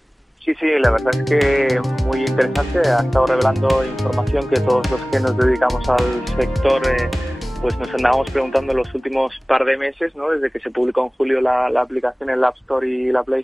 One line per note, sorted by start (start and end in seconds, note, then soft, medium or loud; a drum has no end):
0.84 0.95 C2 loud
0.84 5.37 C3 medium
0.84 3.10 D#3 medium
0.84 3.10 G3 medium
0.84 0.95 C4 medium
0.84 3.10 D4 loud
0.84 1.58 G4 loud
0.84 kick loud
0.84 closed hi-hat medium
0.98 1.09 D4 loud
0.98 closed hi-hat soft
1.12 1.23 C3 medium
1.12 1.24 D#4 loud
1.12 closed hi-hat loud
1.27 1.37 C3 medium
1.27 1.33 G4 medium
1.27 closed hi-hat medium
1.41 1.52 C2 medium
1.41 1.48 D#4 medium
1.41 kick loud
1.41 snare loud
1.41 closed hi-hat medium
1.55 1.66 D4 loud
1.55 closed hi-hat soft
1.70 1.80 C3 medium
1.70 1.83 C4 medium
1.70 2.73 G4 loud
1.70 closed hi-hat loud
1.84 1.94 C3 loud
1.84 1.98 D4 medium
1.84 closed hi-hat medium
1.98 2.09 C2 medium
1.98 2.09 C4 medium
1.98 kick loud
1.98 closed hi-hat medium
2.13 2.24 D4 loud
2.13 snare soft
2.13 closed hi-hat soft
2.27 2.37 C3 medium
2.27 2.38 D#4 loud
2.27 closed hi-hat medium
2.41 2.52 C3 loud
2.41 2.48 G4 medium
2.41 closed hi-hat medium
2.55 2.76 C2 loud
2.55 2.62 D#4 medium
2.55 kick loud
2.55 snare loud
2.55 closed hi-hat medium
2.70 2.81 D4 loud
2.70 closed hi-hat soft
2.84 2.95 C3 loud
2.84 2.98 C4 medium
2.84 3.59 F4 loud
2.84 open hi-hat medium
2.98 3.09 C3 loud
2.98 3.12 D4 medium
2.98 closed hi-hat medium
3.12 3.23 G#1 medium
3.12 5.39 D#3 medium
3.12 5.39 G#3 medium
3.12 3.24 C4 medium
3.12 5.39 D#4 medium
3.12 kick loud
3.12 closed hi-hat medium
3.27 3.38 D#4 loud
3.27 snare soft
3.27 closed hi-hat soft
3.41 3.52 G#2 medium
3.41 3.52 G#4 loud
3.41 closed hi-hat loud
3.55 3.66 G#2 medium
3.55 3.62 C5 medium
3.55 closed hi-hat medium
3.70 3.80 G#1 medium
3.70 3.76 G#4 medium
3.70 4.44 G#4 loud
3.70 kick loud
3.70 snare loud
3.70 closed hi-hat medium
3.84 3.95 D#4 loud
3.84 closed hi-hat soft
3.98 4.09 G#2 medium
3.98 4.12 C4 medium
3.98 closed hi-hat medium
4.13 4.23 G#2 loud
4.13 4.26 D#4 medium
4.13 closed hi-hat medium
4.27 4.37 G#1 medium
4.27 4.38 C4 medium
4.27 kick loud
4.27 closed hi-hat medium
4.41 4.52 D#4 loud
4.41 closed hi-hat soft
4.56 4.66 G#2 medium
4.56 4.67 G#4 loud
4.56 5.30 A#4 loud
4.56 closed hi-hat loud
4.70 4.80 G#2 medium
4.70 4.76 C5 medium
4.70 closed hi-hat medium
4.84 4.95 G#1 medium
4.84 4.91 G#4 medium
4.84 kick loud
4.84 snare loud
4.84 closed hi-hat medium
4.98 5.09 D#4 loud
4.98 closed hi-hat soft
5.13 5.23 G#2 medium
5.13 5.26 C4 medium
5.13 open hi-hat medium
5.27 5.37 G#2 medium
5.27 5.41 D#4 medium
5.27 closed hi-hat medium
5.41 5.52 D#2 medium
5.41 7.67 D#3 medium
5.41 7.67 G3 medium
5.41 7.67 A#3 medium
5.41 5.52 A#3 medium
5.41 7.67 F4 loud
5.41 6.29 A#4 loud
5.41 kick loud
5.41 closed hi-hat medium
5.56 5.67 D#4 loud
5.56 closed hi-hat soft
5.69 5.80 D#1 medium
5.69 5.81 F4 loud
5.69 closed hi-hat loud
5.84 5.94 D#1 medium
5.84 5.91 G4 medium
5.84 closed hi-hat medium
5.98 6.09 D#2 medium
5.98 6.05 F4 medium
5.98 kick loud
5.98 snare loud
5.98 closed hi-hat medium
6.13 6.24 D#4 loud
6.13 closed hi-hat soft
6.27 6.37 D#1 medium
6.27 6.41 A#3 medium
6.27 7.30 C5 loud
6.27 closed hi-hat medium
6.41 6.52 D#1 loud
6.41 6.55 D#4 medium
6.41 closed hi-hat medium
6.56 6.66 D#2 medium
6.56 6.67 A#3 medium
6.56 kick loud
6.56 closed hi-hat medium
6.70 6.81 D#4 loud
6.70 snare soft
6.70 closed hi-hat soft
6.84 6.94 D#1 medium
6.84 6.95 F4 loud
6.84 closed hi-hat medium
6.98 7.09 D#1 loud
6.98 7.05 G4 medium
6.98 closed hi-hat medium
7.13 7.33 D#2 loud
7.13 7.19 F4 medium
7.13 kick loud
7.13 snare loud
7.13 closed hi-hat medium
7.27 7.38 D#4 loud
7.27 closed hi-hat soft
7.41 7.52 D#1 medium
7.41 7.55 A#3 medium
7.41 8.29 A4 loud
7.41 open hi-hat medium
7.55 7.66 D#1 loud
7.55 7.69 D#4 medium
7.55 closed hi-hat medium
7.70 7.80 F2 loud
7.70 9.96 C3 medium
7.70 9.96 F3 medium
7.70 9.96 A3 medium
7.70 7.81 A3 medium
7.70 9.96 F4 medium
7.70 kick loud
7.70 closed hi-hat medium
7.84 7.95 C4 medium
7.84 snare soft
7.84 closed hi-hat soft
7.99 8.09 F1 medium
7.99 8.09 F4 loud
7.99 closed hi-hat loud
8.13 8.23 F1 medium
8.13 8.19 A4 medium
8.13 closed hi-hat medium
8.27 8.37 F2 medium
8.27 8.34 F4 medium
8.27 9.01 F4 loud
8.27 kick loud
8.27 snare loud
8.27 closed hi-hat medium
8.41 8.52 C4 loud
8.41 closed hi-hat soft
8.55 8.66 F1 medium
8.55 8.69 A3 medium
8.55 closed hi-hat medium
8.70 8.80 F1 loud
8.70 8.83 C4 medium
8.70 closed hi-hat medium
8.84 8.95 F2 loud
8.84 8.95 A3 medium
8.84 kick loud
8.84 closed hi-hat medium
8.99 9.09 C4 loud
8.99 closed hi-hat soft
9.13 9.23 F1 medium
9.13 9.24 A3 medium
9.13 9.87 D#4 loud
9.13 closed hi-hat medium
9.27 9.37 F1 medium
9.27 9.41 F4 medium
9.27 closed hi-hat medium
9.41 9.52 F2 loud
9.41 9.55 C4 loud
9.41 kick loud
9.41 snare loud
9.41 closed hi-hat medium
9.55 9.69 F5 loud
9.55 closed hi-hat soft
9.70 9.80 F1 medium
9.70 9.81 A3 medium
9.70 open hi-hat medium
9.84 9.95 F1 medium
9.84 9.98 A3 medium
9.84 closed hi-hat medium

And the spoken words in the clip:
Sí, sí, la verdad es que muy interesante. Ha estado revelando información que todos los que nos dedicamos al sector eh, pues nos andábamos preguntando los últimos par de meses, ¿no? Desde que se publicó en julio la, aplicación en la App Store y la Play